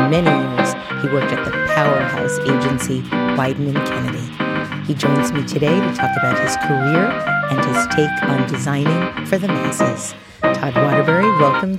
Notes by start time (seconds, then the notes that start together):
0.25 C2 C4 D#4 G4 C5 D#5 G5, high conga, high timbale, long guiro
0.58 C2 C4 D#4 G4 C5 D#5 G5, high conga, high timbale, long guiro
0.89 C2 A#4, high conga, high timbale, long guiro
1.06 C5
1.21 C4 D#4 G4, high conga, high timbale, short guiro
1.37 A#4, high timbale, short guiro
1.53 D#2 C5, high conga, high timbale, long guiro
1.69 D#5
1.84 D#2 C4 D#4 F4 D#5, high conga, high timbale, short guiro
2.01 C5, high timbale, short guiro
2.16 G1 B4, high conga, high timbale, long guiro
2.48 B3 D4 G4, high conga, high timbale, short guiro
2.64 high timbale, short guiro
2.80 B1, high conga, high timbale, long guiro
3.11 B1 B3 D4 G4, high conga, high timbale, short guiro
3.28 high timbale, short guiro
3.44 C2, high conga, high timbale, long guiro
3.75 C4 D#4 G4, high conga, high timbale, short guiro
3.92 high timbale, short guiro
4.08 D#2, high conga, high timbale, long guiro
4.39 D#2 C4 D#4 G4, high conga, high timbale, short guiro
4.55 high conga, high timbale, short guiro
4.71 G1, high conga, high timbale, long guiro
5.03 B3 D4 G4, high conga, high timbale, short guiro
5.19 high timbale, short guiro
5.35 B1, high conga, high timbale, long guiro
5.51 high conga
5.67 B1 B3 D4 G4, high conga, high timbale, short guiro
5.83 high timbale, short guiro
5.99 C2 G5, high conga, high timbale, long guiro
6.16 F5
6.31 C4 D#4 G4 D#5, high conga, high timbale, short guiro
6.47 G5, high timbale, short guiro
6.63 D#2, high conga, high timbale, long guiro
6.80 F5
6.94 D#2 C4 D#4 G4, high conga, high timbale, low timbale, short guiro
7.10 D#5, high timbale, short guiro
7.26 G1 F5, high conga, high timbale, long guiro
7.43 D5
7.58 B3 D4 G4 D5, high conga, high timbale, short guiro
7.74 F5, high timbale, short guiro
7.90 B1 G5, high conga, high timbale, long guiro
8.22 G2 B3 D4 G4, high conga, high timbale, low timbale, short guiro
8.37 high conga, high timbale, short guiro
8.54 C2, high conga, high timbale, long guiro
8.85 C4 D#4 G4, high conga, high timbale, short guiro
9.01 high timbale, short guiro
9.17 D#2, high conga, high timbale, long guiro
9.48 D#2 C4 D#4 G4, high conga, high timbale, short guiro
9.64 high conga, high timbale, short guiro
9.80 C2 C4 D#4 G4 D#5, high conga, high timbale, long guiro
10.43 C2 C4 D#4 G4 D#5, high conga, high timbale, long guiro
10.76 C2 C4 D#4 G4 D#5, high conga, high timbale, long guiro
10.91 C2 C4 D#4 G4 D#5, high conga, high timbale, long guiro
11.08 C2 A#4, high conga, high timbale, long guiro
11.23 C5
11.39 C4 D#4 G4, high conga, high timbale, short guiro
11.54 A#4, high timbale, short guiro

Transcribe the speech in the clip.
many years, he worked at the powerhouse agency Wieden and Kennedy. He joins me today to talk about his career and his take on designing for the masses. Todd Waterbury, welcome